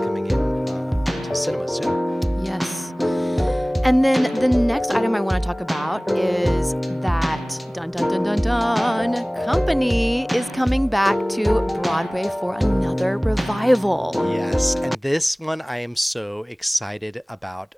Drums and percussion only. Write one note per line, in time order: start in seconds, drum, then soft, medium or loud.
0.30 kick loud
0.30 closed hi-hat medium
0.67 closed hi-hat medium
0.92 kick medium
1.06 snare loud
1.06 clap medium
1.06 closed hi-hat medium
1.44 closed hi-hat medium
1.83 closed hi-hat medium
2.22 kick medium
2.22 closed hi-hat medium
2.46 closed hi-hat soft
2.61 snare loud
2.61 clap medium
2.61 closed hi-hat medium
3.00 closed hi-hat medium
3.38 kick loud
3.38 closed hi-hat medium
3.75 kick medium
3.75 closed hi-hat medium
4.14 snare loud
4.14 clap medium
4.14 closed hi-hat medium
4.35 closed hi-hat soft
4.51 kick medium
4.51 closed hi-hat medium
4.90 closed hi-hat medium
5.30 kick medium
5.30 closed hi-hat medium
5.69 snare loud
5.69 clap medium
5.69 closed hi-hat medium
6.08 closed hi-hat medium
6.46 kick loud
6.46 closed hi-hat medium
6.83 closed hi-hat medium
7.08 kick medium
7.22 snare loud
7.22 clap medium
7.22 closed hi-hat medium
7.60 closed hi-hat medium
7.98 closed hi-hat medium
8.37 kick medium
8.37 closed hi-hat medium
8.61 closed hi-hat soft
8.77 snare loud
8.77 clap medium
8.77 closed hi-hat medium
9.16 closed hi-hat medium
9.53 kick loud
9.53 closed hi-hat medium
9.90 kick medium
9.90 closed hi-hat medium
10.29 snare loud
10.29 clap medium
10.29 closed hi-hat medium
10.67 kick medium
10.67 closed hi-hat medium
11.06 closed hi-hat medium
11.45 kick medium
11.45 closed hi-hat medium
11.69 closed hi-hat soft
11.85 snare loud
11.85 clap medium
11.85 closed hi-hat medium
12.23 closed hi-hat medium
12.61 kick loud
12.61 closed hi-hat medium
12.98 closed hi-hat medium
13.23 kick medium
13.37 snare loud
13.37 clap medium
13.37 closed hi-hat medium
13.75 closed hi-hat medium
14.13 closed hi-hat medium
14.53 kick medium
14.53 closed hi-hat medium
14.76 closed hi-hat soft